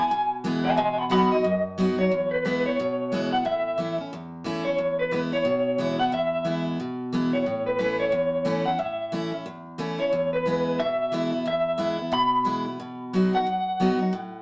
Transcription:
0.00 0.12 B3 medium
0.00 0.11 E4 medium
0.00 0.31 G#5 loud
0.11 0.76 B2 medium
0.44 0.77 E3 medium
0.44 0.77 G#3 loud
0.44 0.78 B3 loud
0.44 0.78 E4 loud
0.65 0.77 E5 medium
0.65 0.77 G#5 medium
0.77 1.42 B2 medium
0.77 0.98 D#5 medium
0.77 0.98 G#5 medium
0.98 1.10 F#5 medium
0.98 1.11 B5 medium
1.10 1.30 F#3 medium
1.10 1.30 B3 loud
1.10 1.31 D#4 loud
1.10 1.30 F#4 loud
1.10 1.30 F#5 medium
1.10 1.31 B5 medium
1.31 1.45 D#4 medium
1.31 1.44 F#4 medium
1.31 1.64 D#5 loud
1.44 2.09 F#2 loud
1.78 1.97 F#3 loud
1.78 1.98 B3 loud
1.78 1.98 D#4 loud
1.78 1.97 F#4 loud
1.98 2.12 D#4 soft
1.98 2.11 F#4 medium
1.98 2.33 C#5 medium
2.31 2.44 B4 medium
2.45 2.64 E3 medium
2.45 2.64 G#3 medium
2.45 2.65 B3 loud
2.45 2.64 E4 loud
2.45 2.64 B4 medium
2.65 2.79 B3 soft
2.65 2.78 E4 medium
2.65 3.28 C#5 loud
2.80 3.43 B2 loud
3.12 3.31 E3 medium
3.12 3.31 G#3 loud
3.12 3.32 B3 medium
3.12 3.30 E4 loud
3.31 3.45 B3 soft
3.31 3.44 E4 medium
3.31 3.46 F#5 medium
3.45 4.09 A2 loud
3.45 3.95 E5 loud
3.78 3.97 E3 medium
3.78 3.98 A3 medium
3.78 3.98 C#4 medium
3.78 3.97 E4 medium
3.98 4.12 C#4 medium
3.98 4.11 E4 medium
4.13 4.76 E2 loud
4.44 4.64 E3 loud
4.44 4.64 A3 medium
4.44 4.65 C#4 loud
4.44 4.64 E4 loud
4.65 4.79 C#4 soft
4.65 4.78 E4 medium
4.65 4.99 C#5 loud
4.78 5.42 E2 loud
4.99 5.11 B4 medium
5.11 5.31 E3 medium
5.11 5.31 G#3 medium
5.11 5.32 B3 medium
5.11 5.31 E4 medium
5.11 5.18 B4 medium
5.32 5.46 B3 medium
5.32 5.45 E4 medium
5.32 5.95 C#5 loud
5.45 6.09 B2 medium
5.78 5.98 E3 loud
5.78 5.98 G#3 medium
5.78 5.98 B3 loud
5.78 5.97 E4 loud
5.98 6.12 B3 medium
5.98 6.11 E4 medium
5.98 6.13 F#5 loud
6.12 6.76 E2 medium
6.12 6.63 E5 loud
6.45 6.77 E3 medium
6.45 6.77 G#3 medium
6.45 6.78 B3 medium
6.45 6.78 E4 loud
6.80 7.43 B2 medium
7.13 7.31 E3 loud
7.13 7.32 G#3 loud
7.13 7.32 B3 loud
7.13 7.31 E4 loud
7.33 7.46 B3 soft
7.33 7.45 E4 medium
7.33 7.66 C#5 medium
7.46 8.10 A2 medium
7.66 7.78 B4 medium
7.79 8.11 E3 medium
7.79 8.11 A3 medium
7.79 8.12 C#4 medium
7.79 8.12 E4 medium
7.79 7.99 B4 medium
8.00 8.68 C#5 loud
8.12 8.76 E2 medium
8.45 8.64 E3 loud
8.45 8.65 A3 loud
8.45 8.65 C#4 loud
8.45 8.64 E4 loud
8.65 8.79 C#4 medium
8.65 8.78 E4 medium
8.65 8.79 F#5 loud
8.79 9.43 A2 medium
8.79 9.32 E5 medium
9.12 9.31 E3 medium
9.12 9.32 A3 medium
9.12 9.32 C#4 loud
9.12 9.30 E4 loud
9.32 9.46 C#4 soft
9.32 9.45 E4 medium
9.46 10.10 E2 loud
9.78 9.98 E3 medium
9.78 9.98 A3 loud
9.78 9.98 C#4 loud
9.78 9.97 E4 loud
9.98 10.12 C#4 soft
9.98 10.11 E4 medium
9.98 10.30 C#5 medium
10.13 10.76 E2 medium
10.33 10.81 B4 medium
10.46 10.78 E3 medium
10.46 10.78 G#3 medium
10.46 10.78 B3 medium
10.46 10.79 E4 loud
10.80 11.43 B2 loud
10.80 11.42 E5 loud
11.12 11.31 E3 medium
11.12 11.32 G#3 loud
11.12 11.32 B3 loud
11.12 11.30 E4 loud
11.32 11.46 B3 soft
11.32 11.45 E4 medium
11.46 12.10 E2 loud
11.46 12.13 E5 loud
11.78 11.98 E3 medium
11.78 11.98 G#3 loud
11.78 11.98 B3 medium
11.78 11.97 E4 loud
11.98 12.13 B3 soft
11.98 12.12 E4 medium
12.12 12.76 B2 medium
12.12 13.34 B5 loud
12.45 12.64 E3 medium
12.45 12.65 G#3 loud
12.45 12.65 B3 loud
12.45 12.64 E4 loud
12.66 12.80 B3 medium
12.66 12.79 E4 medium
12.80 13.44 B2 medium
13.13 13.32 F#3 medium
13.13 13.32 B3 medium
13.13 13.33 D#4 medium
13.13 13.32 F#4 loud
13.33 13.47 D#4 medium
13.33 13.46 F#4 medium
13.33 14.41 F#5 loud
13.47 14.10 F#2 medium
13.80 13.99 F#3 loud
13.80 13.99 B3 loud
13.80 14.00 D#4 medium
13.80 13.98 F#4 loud
13.99 14.13 D#4 medium
13.99 14.12 F#4 medium
14.13 14.41 A2 medium

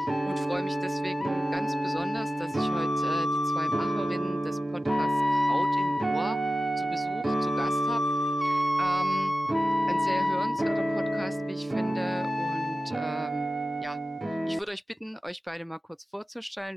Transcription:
0.00 0.11 B5 loud
0.07 1.23 D3 medium
0.07 1.23 C#4 medium
0.07 1.24 G4 medium
0.07 1.22 A5 medium
1.20 1.29 B5 medium
1.25 2.52 D3 medium
1.25 2.53 C#4 medium
1.25 2.53 G4 medium
1.25 2.56 A5 loud
2.54 3.70 D3 medium
2.54 3.71 A3 medium
2.54 3.71 F#4 medium
2.54 4.60 D6 loud
3.72 4.84 D3 medium
3.72 4.84 G#3 medium
3.72 4.85 F4 medium
4.85 5.98 D3 medium
4.85 5.98 A3 medium
4.85 5.99 F#4 medium
4.85 6.04 B5 loud
6.00 7.22 D3 medium
6.00 7.23 A3 medium
6.00 7.23 F#4 medium
6.00 7.24 F#5 loud
7.24 9.47 D3 medium
7.24 9.48 A3 medium
7.24 9.49 F#4 medium
7.24 8.42 D6 loud
8.41 9.52 C#6 loud
9.49 10.56 D3 medium
9.49 10.57 G#3 medium
9.49 10.57 E4 medium
9.53 10.63 B5 loud
10.58 11.69 D3 medium
10.58 11.69 G#3 soft
10.58 11.70 E4 medium
10.58 11.49 E5 medium
11.70 12.88 C#3 medium
11.70 12.89 A3 soft
11.70 12.89 E4 soft
11.75 12.96 A5 loud
12.90 14.19 D3 medium
12.90 14.20 B3 soft
12.90 14.21 D4 soft
12.90 14.27 F#5 medium
14.21 14.59 E3 soft
14.21 14.59 G#3 soft
14.21 14.59 B3 soft
14.25 14.59 E5 medium

